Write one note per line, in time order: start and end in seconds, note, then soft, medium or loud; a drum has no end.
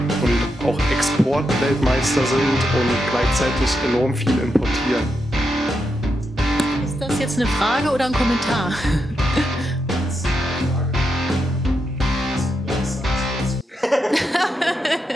0.09 0.25 G1 medium
0.09 0.25 G2 medium
0.09 0.26 D3 medium
0.09 snare loud
0.09 open hi-hat medium
0.26 0.43 A#1 medium
0.26 0.42 A#2 medium
0.26 0.43 F3 medium
0.26 kick loud
0.44 0.60 G1 soft
0.44 muted distorted electric guitar stroke medium
0.61 0.78 G1 medium
0.61 0.78 G2 medium
0.61 0.79 D3 medium
0.79 1.11 G1 loud
0.79 1.13 G2 medium
0.79 1.13 D3 loud
0.79 1.13 G3 medium
0.79 kick loud
0.79 open hi-hat medium
1.15 1.31 G1 soft
1.15 muted distorted electric guitar stroke medium
1.32 1.48 G1 medium
1.32 1.49 G2 medium
1.32 1.50 D3 medium
1.49 1.65 A#1 medium
1.49 1.65 A#2 medium
1.49 1.66 F3 loud
1.49 snare loud
1.49 open hi-hat medium
1.67 1.82 G1 medium
1.67 1.84 G2 medium
1.67 1.84 D3 medium
1.83 2.00 A#1 medium
1.83 2.01 A#2 medium
1.83 2.01 F3 loud
1.83 kick loud
2.01 2.17 G1 medium
2.01 2.18 G2 medium
2.01 2.19 D3 medium
2.18 2.35 A#1 medium
2.18 2.36 A#2 medium
2.18 2.36 F3 loud
2.18 high tom medium
2.35 2.52 G1 medium
2.35 2.53 G2 medium
2.35 2.53 D3 loud
2.53 2.86 F1 medium
2.53 2.88 F2 medium
2.53 2.88 C3 medium
2.53 2.89 F3 medium
2.53 mid tom medium
2.70 mid tom medium
2.88 3.21 G1 medium
2.88 3.23 G2 medium
2.88 3.23 D3 medium
2.88 3.23 G3 loud
2.88 snare medium
3.22 3.56 C2 medium
3.22 3.58 C3 medium
3.22 3.58 G3 medium
3.22 3.59 C4 medium
3.22 kick medium
3.40 snare medium
3.57 4.25 D2 medium
3.57 3.92 D2 medium
3.57 3.93 A2 medium
3.57 3.93 D3 medium
3.57 kick loud
3.57 open hi-hat soft
3.95 4.26 D2 medium
3.95 4.27 A2 medium
4.27 4.60 D2 medium
4.27 4.62 D2 medium
4.27 4.61 A2 medium
4.27 snare loud
4.27 open hi-hat soft
4.62 4.96 D2 medium
4.62 4.97 D2 medium
4.62 4.98 A2 medium
4.62 4.98 D3 medium
4.62 kick medium
4.98 5.32 D2 medium
4.98 5.31 D2 medium
4.98 5.31 A2 medium
4.98 open hi-hat soft
5.33 5.66 D2 medium
5.33 5.67 A2 medium
5.33 5.67 D3 medium
5.33 kick medium
5.68 6.00 D2 medium
5.68 6.02 D2 medium
5.68 6.00 A2 medium
5.68 snare loud
5.68 open hi-hat soft
6.03 6.37 A1 medium
6.03 6.35 D2 medium
6.03 6.36 A2 medium
6.03 kick medium
6.38 6.71 G1 medium
6.38 6.72 G2 medium
6.38 6.72 D3 medium
6.38 6.72 G3 medium
6.38 kick loud
6.38 open hi-hat soft
6.74 7.07 C2 medium
6.74 7.06 G2 medium
6.74 7.06 D3 medium
7.09 7.42 G1 medium
7.09 7.42 G2 medium
7.09 7.42 D3 medium
7.09 snare medium
7.09 open hi-hat soft
7.44 7.77 G2 medium
7.44 7.78 G2 medium
7.44 7.78 D3 medium
7.44 7.78 G3 medium
7.44 kick medium
7.79 8.12 G1 medium
7.79 8.11 G2 medium
7.79 8.11 D3 medium
7.79 open hi-hat soft
8.13 8.47 G1 medium
8.13 8.47 G2 medium
8.13 8.47 D3 medium
8.13 8.48 G3 medium
8.13 kick medium
8.48 8.82 G1 medium
8.48 8.81 G2 medium
8.48 8.81 D3 medium
8.48 snare loud
8.48 open hi-hat soft
8.84 9.17 E1 medium
8.84 9.16 G2 medium
8.84 9.16 D3 medium
8.84 kick medium
9.18 9.86 F1 medium
9.18 9.52 F2 medium
9.18 9.52 C3 medium
9.18 9.53 F3 loud
9.18 kick loud
9.18 open hi-hat soft
9.53 9.86 F2 medium
9.53 9.86 C3 medium
9.89 10.22 F1 medium
9.89 10.21 F2 medium
9.89 10.21 C3 medium
9.89 snare loud
9.89 open hi-hat soft
10.24 10.58 F1 medium
10.24 10.58 F2 medium
10.24 10.58 C3 medium
10.24 10.58 F3 medium
10.24 kick medium
10.59 10.93 F1 medium
10.59 10.91 F2 medium
10.59 10.92 C3 medium
10.59 open hi-hat soft
10.94 11.28 F1 medium
10.94 11.28 F2 medium
10.94 11.28 C3 medium
10.94 11.29 F3 medium
10.94 kick medium
11.29 11.63 F1 medium
11.29 11.61 F2 medium
11.29 11.62 C3 medium
11.29 snare loud
11.29 open hi-hat medium
11.65 11.98 D2 medium
11.65 11.97 F2 medium
11.65 11.97 C3 medium
11.65 kick medium
12.00 12.33 C2 medium
12.00 12.33 C3 medium
12.00 12.34 G3 medium
12.00 12.34 C4 medium
12.00 kick loud
12.00 open hi-hat soft
12.35 12.68 F1 medium
12.35 12.67 C3 medium
12.35 12.67 G3 medium
12.69 13.03 C2 medium
12.69 13.01 C3 medium
12.69 13.02 G3 medium
12.69 snare loud
12.69 open hi-hat soft
13.04 13.37 C2 medium
13.04 13.38 C3 medium
13.04 13.38 G3 medium
13.04 13.38 C4 medium
13.04 kick medium
13.39 13.61 C2 medium
13.39 13.61 C3 medium
13.39 13.61 G3 medium
13.39 open hi-hat soft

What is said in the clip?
und auch Exportweltmeister sind und gleichzeitig enorm viel importieren. Ist das jetzt eine Frage oder ein Kommentar? Meine Frage. Also, ja, was sagen Sie dazu?